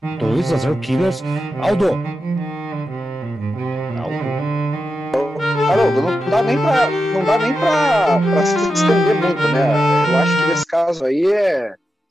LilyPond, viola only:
\new Staff \with { instrumentName = "Viola" } { \time 4/4 \key bes \mixolydian \tempo 4 = 90 r1 | r1 | bes'16 a'16 g'8 f'16 g'8 a'16 bes'16 g'8 a'16 bes'16 c''16 bes'8 | a'16 g'8 f'16 ees'16 g'8 f'16 bes'16 g'16 a'8 bes'4 | }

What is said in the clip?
2 a 0 Killers. Aldo, Aldo. Haroldo, não dá nem para não dá nem para se estender muito, né? Eu acho que nesse caso aí é,